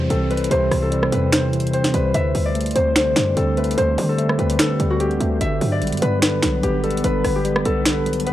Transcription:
0.00 0.51 C3 medium
0.00 2.11 C3 medium
0.00 0.72 E3 medium
0.00 0.29 G3 medium
0.00 2.11 G3 medium
0.00 0.10 C4 medium
0.00 2.11 E4 medium
0.00 0.82 G4 medium
0.00 0.36 C5 medium
0.00 5.37 C5 medium
0.00 1.04 D5 medium
0.00 0.60 E5 loud
0.00 downlifter medium
0.10 0.49 C2 loud
0.10 1.11 C4 medium
0.10 0.82 A4 medium
0.10 closed hi-hat medium
0.30 0.90 G3 medium
0.30 0.57 B4 medium
0.30 closed hi-hat soft
0.37 closed hi-hat medium
0.44 closed hi-hat medium
0.51 0.71 C2 loud
0.51 1.32 C3 loud
0.51 1.18 C5 loud
0.51 closed hi-hat medium
0.71 1.11 C2 loud
0.71 1.52 E3 medium
0.71 cross-stick medium
0.71 open hi-hat medium
0.82 3.02 A4 medium
0.92 1.93 G3 medium
0.92 closed hi-hat medium
1.03 cross-stick medium
1.12 1.91 E2 loud
1.12 1.72 C4 medium
1.12 1.39 B4 medium
1.12 closed hi-hat medium
1.33 2.14 C3 medium
1.33 1.73 C5 medium
1.33 finger snap loud
1.33 snare loud
1.33 closed hi-hat medium
1.53 2.14 E3 medium
1.53 closed hi-hat medium
1.60 closed hi-hat medium
1.67 closed hi-hat medium
1.73 2.14 C4 medium
1.73 2.00 C5 medium
1.73 closed hi-hat medium
1.84 snare medium
1.94 2.13 C2 loud
1.94 2.15 G3 medium
1.94 2.81 B4 medium
1.94 closed hi-hat medium
2.14 2.34 D2 loud
2.14 2.95 D3 medium
2.14 5.38 D3 medium
2.14 8.33 D4 medium
2.14 5.38 G4 medium
2.14 3.87 E5 loud
2.14 closed hi-hat medium
2.35 2.74 D2 loud
2.35 3.15 G3 medium
2.35 open hi-hat medium
2.46 4.30 D5 medium
2.55 3.56 A3 medium
2.55 closed hi-hat medium
2.61 closed hi-hat medium
2.66 closed hi-hat medium
2.71 closed hi-hat medium
2.75 3.15 D2 loud
2.75 3.35 C4 medium
2.75 2.96 C5 loud
2.75 closed hi-hat medium
2.96 3.76 D3 medium
2.96 3.63 C5 medium
2.96 finger snap loud
2.96 snare loud
2.96 closed hi-hat medium
3.16 3.36 F#2 loud
3.16 3.97 G3 medium
3.16 finger snap medium
3.16 snare loud
3.16 closed hi-hat medium
3.37 3.76 D2 loud
3.37 4.37 C4 medium
3.37 4.08 A4 medium
3.37 closed hi-hat medium
3.57 4.17 A3 medium
3.57 3.84 B4 medium
3.57 closed hi-hat soft
3.64 closed hi-hat medium
3.71 closed hi-hat medium
3.77 3.97 D2 loud
3.77 4.58 D3 loud
3.77 4.45 C5 loud
3.77 closed hi-hat medium
3.98 4.37 D3 loud
3.98 4.79 G3 medium
3.98 open hi-hat medium
4.09 4.59 A4 medium
4.18 5.19 A3 medium
4.18 closed hi-hat medium
4.29 cross-stick medium
4.38 4.58 D2 loud
4.38 4.99 C4 medium
4.38 6.02 B4 medium
4.38 closed hi-hat medium
4.50 closed hi-hat medium
4.59 5.39 D3 medium
4.59 6.79 A4 medium
4.59 finger snap loud
4.59 snare loud
4.59 closed hi-hat medium
4.80 5.19 D2 loud
4.80 5.41 G3 medium
4.80 closed hi-hat medium
4.90 5.06 F#4 medium
5.00 5.41 C4 medium
5.00 6.63 G4 medium
5.00 closed hi-hat medium
5.11 closed hi-hat soft
5.20 5.40 D2 loud
5.20 5.41 A3 medium
5.20 closed hi-hat medium
5.41 5.60 G1 loud
5.41 6.21 D3 medium
5.41 8.33 B3 medium
5.41 8.33 B4 medium
5.41 7.13 E5 loud
5.41 8.33 F#5 medium
5.41 closed hi-hat medium
5.61 5.83 G2 loud
5.61 6.42 F#3 medium
5.61 open hi-hat medium
5.72 7.57 D5 medium
5.82 5.94 A1 loud
5.82 6.83 G3 medium
5.82 closed hi-hat medium
5.87 closed hi-hat medium
5.92 6.02 G2 loud
5.92 closed hi-hat medium
5.97 closed hi-hat medium
6.02 6.41 G2 loud
6.02 6.62 B3 medium
6.02 6.22 B4 loud
6.02 closed hi-hat medium
6.22 7.03 D3 medium
6.22 7.04 B4 medium
6.22 finger snap loud
6.22 snare loud
6.22 closed hi-hat medium
6.43 6.63 B1 loud
6.43 7.45 F#3 medium
6.43 finger snap medium
6.43 snare loud
6.43 closed hi-hat medium
6.63 7.03 G1 loud
6.63 7.64 B3 medium
6.63 7.35 G4 medium
6.63 closed hi-hat medium
6.83 7.44 G3 medium
6.83 7.65 A4 medium
6.83 closed hi-hat soft
6.91 closed hi-hat medium
6.97 closed hi-hat medium
7.04 7.24 G1 loud
7.04 7.85 D3 loud
7.04 7.85 B4 loud
7.04 closed hi-hat medium
7.24 7.64 G1 loud
7.24 cross-stick medium
7.24 open hi-hat medium
7.35 8.33 G4 medium
7.45 8.33 G3 medium
7.45 closed hi-hat medium
7.56 cross-stick loud
7.65 8.33 B1 loud
7.65 8.25 B3 medium
7.65 8.33 A4 medium
7.65 closed hi-hat medium
7.86 8.33 D3 medium
7.86 8.26 B4 medium
7.86 finger snap loud
7.86 snare loud
7.86 closed hi-hat medium
8.06 8.33 F#3 medium
8.06 closed hi-hat medium
8.13 closed hi-hat medium
8.20 closed hi-hat medium
8.27 8.33 B3 medium
8.27 8.33 B4 medium
8.27 closed hi-hat medium

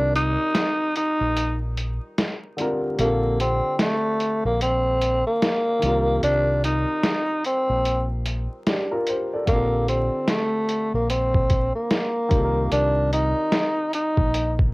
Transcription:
0.00 0.36 C2 loud
0.00 2.52 D#3 medium
0.00 2.53 G3 medium
0.00 2.55 C4 medium
0.00 0.12 D4 medium
0.00 2.56 F4 medium
0.00 2.60 A#4 medium
0.16 0.93 D#4 medium
0.16 closed hi-hat medium
0.55 snare loud
0.55 closed hi-hat medium
0.96 1.58 D#4 medium
0.96 closed hi-hat medium
1.21 1.98 A#1 medium
1.37 closed hi-hat medium
1.77 closed hi-hat medium
2.18 snare loud
2.18 closed hi-hat medium
2.57 2.98 D3 medium
2.57 2.96 G3 medium
2.57 2.98 C4 medium
2.57 3.00 F4 medium
2.57 closed hi-hat medium
2.61 3.00 A#4 medium
2.95 3.60 A#1 loud
2.95 3.05 C3 soft
2.95 5.78 G3 medium
2.95 closed hi-hat medium
3.00 5.80 D3 medium
3.00 3.36 A#3 medium
3.00 5.79 C4 medium
3.00 5.80 F4 medium
3.05 5.81 A4 medium
3.40 3.76 C4 medium
3.40 closed hi-hat medium
3.79 4.42 A3 medium
3.79 snare loud
3.79 closed hi-hat medium
4.20 closed hi-hat medium
4.45 5.22 A#1 medium
4.45 4.60 A#3 medium
4.61 5.23 C4 medium
4.61 closed hi-hat medium
5.02 closed hi-hat medium
5.27 6.20 A#3 medium
5.42 snare loud
5.42 closed hi-hat medium
5.79 6.20 C2 medium
5.79 9.01 D#3 medium
5.79 9.02 G3 medium
5.79 closed hi-hat medium
5.83 9.03 C4 medium
5.83 8.64 F4 medium
5.88 8.65 A#4 medium
6.23 6.84 C2 loud
6.23 6.60 D4 medium
6.23 closed hi-hat medium
6.64 7.41 D#4 medium
6.64 closed hi-hat medium
7.03 snare loud
7.03 closed hi-hat medium
7.44 8.06 C4 medium
7.44 closed hi-hat medium
7.69 8.46 A#1 medium
7.85 closed hi-hat medium
8.26 closed hi-hat medium
8.67 8.91 D4 medium
8.67 8.91 G4 medium
8.67 snare loud
8.67 closed hi-hat medium
8.91 9.07 F4 medium
8.91 9.06 A#4 medium
9.07 9.31 G4 medium
9.07 9.31 C5 medium
9.07 closed hi-hat medium
9.33 9.53 A4 medium
9.33 9.71 D5 medium
9.46 10.08 A#1 loud
9.46 12.26 D3 medium
9.46 12.27 G3 medium
9.46 9.85 A#3 loud
9.46 kick loud
9.46 closed hi-hat medium
9.50 12.29 C4 medium
9.50 12.30 F4 medium
9.55 12.31 A4 medium
9.88 10.25 C4 medium
9.88 closed hi-hat medium
10.28 10.90 A3 medium
10.28 snare loud
10.28 closed hi-hat medium
10.69 closed hi-hat medium
10.94 11.71 A#1 medium
10.94 11.12 A#3 medium
11.10 11.71 C4 medium
11.10 closed hi-hat medium
11.34 kick medium
11.50 kick medium
11.50 closed hi-hat medium
11.75 12.68 A#3 medium
11.91 snare loud
11.91 closed hi-hat medium
12.29 12.68 C2 loud
12.29 14.74 D#3 medium
12.29 14.74 G3 medium
12.29 kick loud
12.29 closed hi-hat medium
12.33 14.74 C4 medium
12.33 14.74 F4 medium
12.38 12.42 A4 medium
12.45 14.74 A#4 medium
12.72 13.33 C2 loud
12.72 13.09 D4 medium
12.72 closed hi-hat medium
13.13 13.90 D#4 medium
13.13 closed hi-hat medium
13.52 snare loud
13.52 closed hi-hat medium
13.93 14.55 D#4 medium
13.93 closed hi-hat medium
14.17 14.74 A#1 medium
14.17 kick medium
14.34 closed hi-hat medium
14.59 kick medium

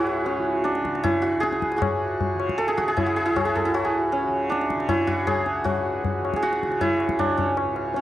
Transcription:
0.00 1.35 C#2 medium
0.00 1.86 G#2 medium
0.00 0.38 C#3 medium
0.00 1.03 E4 medium
0.00 1.21 F#4 medium
0.00 1.40 G#4 medium
0.00 0.70 C#5 medium
0.07 tabla na medium
0.26 0.70 C#4 medium
0.26 tabla tin medium
0.38 0.86 C#3 medium
0.64 4.18 D4 medium
0.64 tabla te medium
0.75 tabla te medium
0.85 2.34 C#3 medium
0.85 tabla ke medium
0.95 tabla te medium
1.04 2.96 E4 loud
1.04 tabla na medium
1.04 tabla ge medium
1.22 1.77 F#4 medium
1.22 tabla te medium
1.35 3.30 C#2 medium
1.40 1.76 G#4 loud
1.40 tabla te medium
1.52 tabla te medium
1.62 tabla ke medium
1.72 tabla te medium
1.76 2.77 F#4 medium
1.76 2.64 G#4 medium
1.82 tabla na loud
1.82 tabla ge loud
1.86 3.79 G#2 medium
2.21 tabla tin medium
2.21 tabla ge medium
2.34 2.82 C#3 medium
2.40 tabla na medium
2.49 tabla ke medium
2.58 2.74 A4 loud
2.58 tabla te medium
2.68 2.88 G#4 medium
2.68 tabla te medium
2.77 3.06 F#4 loud
2.77 tabla ke medium
2.82 4.28 C#3 medium
2.88 3.16 G#4 loud
2.88 tabla te medium
2.97 3.25 E4 medium
2.97 tabla tin medium
2.97 tabla ge medium
3.06 3.36 F#4 medium
3.16 3.45 G#4 loud
3.26 3.65 E4 medium
3.30 5.23 C#2 medium
3.36 3.74 F#4 medium
3.36 tabla na medium
3.36 tabla ge medium
3.45 3.61 G#4 medium
3.55 3.91 A4 medium
3.55 tabla ge medium
3.65 4.88 E4 medium
3.74 5.07 F#4 medium
3.74 tabla na medium
3.79 5.72 G#2 medium
3.85 5.27 G#4 medium
4.12 4.56 C#4 medium
4.12 tabla tin medium
4.28 4.75 C#3 medium
4.50 7.18 D4 medium
4.50 tabla te medium
4.61 tabla te medium
4.70 tabla ke medium
4.75 6.21 C#3 medium
4.80 tabla te medium
4.89 6.81 E4 loud
4.89 tabla na medium
4.89 tabla ge medium
5.07 5.64 F#4 loud
5.07 tabla ge medium
5.23 7.15 C#2 medium
5.23 6.36 G#4 loud
5.27 tabla na loud
5.27 tabla ge medium
5.46 tabla te medium
5.64 6.42 F#4 medium
5.64 tabla na loud
5.64 tabla ge loud
5.72 7.62 G#2 medium
6.05 tabla tin medium
6.05 tabla ge medium
6.21 6.67 C#3 medium
6.25 tabla na medium
6.34 8.01 G#4 medium
6.34 tabla ke medium
6.42 8.01 F#4 loud
6.42 tabla te medium
6.53 tabla te medium
6.63 tabla ke medium
6.67 8.01 C#3 medium
6.72 tabla te medium
6.81 8.01 E4 loud
6.81 tabla tin medium
6.81 tabla ge medium
7.00 tabla na medium
7.09 tabla ke medium
7.16 8.01 C#2 medium
7.16 7.43 D4 loud
7.16 tabla na loud
7.16 tabla ge medium
7.37 7.96 C#4 medium
7.37 tabla ge medium
7.57 tabla na medium
7.63 8.01 G#2 medium
7.76 tabla na medium
7.94 8.01 C#4 medium
7.94 tabla tin medium

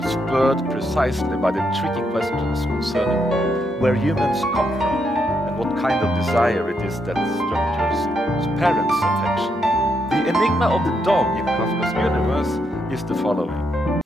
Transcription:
0.02 0.37 A1 medium
0.02 0.66 A4 medium
0.02 0.77 C5 medium
0.02 0.08 F5 medium
0.27 0.42 F5 medium
0.41 0.68 F3 soft
0.41 0.68 C4 soft
0.41 0.69 D4 soft
0.41 0.69 E4 soft
0.41 0.46 E5 medium
0.65 1.41 F#4 soft
0.65 1.41 A4 soft
0.65 1.39 D5 medium
0.81 1.14 D2 soft
0.81 1.14 F#3 medium
1.18 1.46 F#3 soft
1.18 1.46 A#3 soft
1.18 1.46 C4 soft
1.18 1.46 D4 soft
1.18 1.42 F#5 medium
1.44 1.57 A#5 medium
1.57 1.90 G2 medium
1.57 1.82 D5 medium
1.57 2.19 F5 medium
1.57 1.83 A5 medium
1.84 2.20 A#4 medium
1.84 2.54 D5 medium
1.84 2.18 G5 medium
1.95 2.21 G3 soft
1.95 2.21 A3 soft
1.95 2.21 A#3 soft
1.95 2.21 F4 medium
2.21 2.91 A4 soft
2.21 2.91 A#4 medium
2.21 2.97 F5 medium
2.32 2.65 D2 medium
2.32 2.65 D3 medium
2.69 2.95 G3 medium
2.69 2.95 A3 soft
2.69 2.95 A#3 soft
2.69 2.95 F4 medium
2.95 3.30 G4 medium
2.95 3.64 B4 medium
2.95 3.29 D#5 loud
3.06 3.39 C#2 medium
3.06 3.38 F3 medium
3.31 3.43 F4 medium
3.31 4.14 G4 medium
3.31 4.13 C#5 loud
3.43 3.69 G3 soft
3.43 3.69 B3 soft
3.43 3.69 C#4 soft
3.43 3.69 F4 soft
3.80 4.12 G#1 medium
3.80 4.12 G#2 medium
4.16 4.42 G3 medium
4.16 4.42 B3 medium
4.16 4.42 C#4 medium
4.16 4.42 F4 medium
4.16 4.42 G#5 medium
4.43 4.54 C#6 medium
4.54 4.86 C2 medium
4.54 4.79 D#5 medium
4.54 5.25 G5 medium
4.54 4.61 C6 medium
4.80 5.14 D5 medium
4.80 5.14 D#5 medium
4.80 5.05 A#5 loud
4.90 5.16 A#3 soft
4.90 5.17 C4 soft
4.90 5.17 D4 soft
4.90 5.17 D#4 medium
5.05 5.15 G#5 medium
5.16 5.86 D5 medium
5.16 5.86 D#5 medium
5.16 5.92 A5 medium
5.28 5.60 G1 medium
5.28 5.60 G2 medium
5.64 5.91 A#3 medium
5.64 5.90 C4 soft
5.64 5.91 D4 medium
5.64 5.91 D#4 medium
5.89 6.26 C5 medium
5.89 6.60 D#5 medium
5.89 6.24 G5 loud
6.02 6.35 F2 medium
6.27 7.11 G#4 medium
6.27 7.11 C5 medium
6.27 7.11 F5 medium
6.40 6.66 G#3 soft
6.40 6.66 D#4 soft
6.40 6.66 F4 soft
6.77 7.10 A#1 medium
7.14 7.40 G#3 medium
7.14 7.41 A#3 soft
7.14 7.41 C4 soft
7.14 7.41 D4 soft
7.14 7.41 G4 medium
7.14 7.41 G5 medium
7.40 7.52 C6 medium
7.52 7.84 D#2 medium
7.52 7.77 D5 medium
7.52 8.14 G5 medium
7.52 7.68 A#5 medium
7.67 7.77 G#5 medium
7.78 8.14 D5 medium
7.78 8.48 F5 medium
7.78 8.13 A5 medium
7.90 8.16 G3 soft
7.90 8.16 A3 soft
7.90 8.16 D4 soft
7.90 8.16 D#4 soft
7.90 8.16 F4 medium
8.15 8.85 A#4 medium
8.15 8.85 D5 medium
8.15 8.66 G5 medium
8.27 8.59 A#1 medium
8.27 8.59 D3 medium
8.63 8.89 G3 medium
8.63 8.89 A3 soft
8.63 8.90 D4 soft
8.63 8.90 D#4 medium
8.63 8.90 F4 medium
8.63 8.90 A5 medium
8.89 9.01 D6 loud
9.00 9.33 G2 medium
9.00 9.24 F5 medium
9.00 9.61 A5 medium
9.00 9.27 C6 loud
9.25 9.61 D5 medium
9.25 9.71 F5 medium
9.25 9.64 A#5 medium
9.36 9.63 G3 medium
9.36 9.63 A3 soft
9.36 9.63 A#3 soft
9.36 9.63 F4 medium
9.62 10.32 D5 medium
9.62 10.32 E5 medium
9.62 10.09 A5 loud
9.73 10.06 C2 medium
10.11 10.37 A3 medium
10.11 10.37 A#3 soft
10.11 10.37 C4 medium
10.11 10.37 D4 medium
10.11 10.37 E4 medium
10.11 10.34 G5 loud
10.35 10.69 E5 medium
10.35 11.05 A5 medium
10.35 10.69 C6 loud
10.48 10.80 F2 medium
10.48 10.80 A3 medium
10.70 11.07 E5 medium
10.70 11.41 G5 medium
10.70 11.06 A#5 medium
10.85 11.10 F3 soft
10.85 11.10 G3 soft
10.85 11.10 A3 soft
10.85 11.11 E4 medium
11.08 11.45 C5 medium
11.08 11.45 E5 medium
11.08 11.47 A5 medium
11.21 11.54 C2 medium
11.47 11.93 C5 medium
11.47 11.93 E5 medium
11.47 11.82 G5 loud
11.58 11.85 F3 medium
11.58 11.85 G3 soft
11.58 11.85 A3 medium
11.58 11.85 E4 medium
11.82 11.87 F5 medium
11.95 12.29 D2 medium
11.95 12.29 F#3 medium
11.95 13.06 A4 medium
11.95 13.06 C5 medium
11.95 13.05 F#5 medium
12.34 12.60 F#3 soft
12.34 12.60 A#3 soft
12.34 12.61 C4 soft
12.34 12.61 D4 medium
12.72 13.05 A1 medium
13.09 13.36 F#3 soft
13.09 13.36 A#3 soft
13.09 13.36 C4 soft
13.09 13.37 D4 medium
13.48 13.81 D2 medium
13.73 13.86 C5 medium
13.85 14.01 E3 soft
13.85 14.01 F3 soft
13.85 14.01 C4 soft
13.85 14.01 D4 medium
13.85 14.01 D5 medium

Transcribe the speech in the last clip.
spurred precisely by the tricky questions concerning where humans come from and what kind of desire it is that structures its parents' affection. The enigma of the dog in Kafka's universe is the following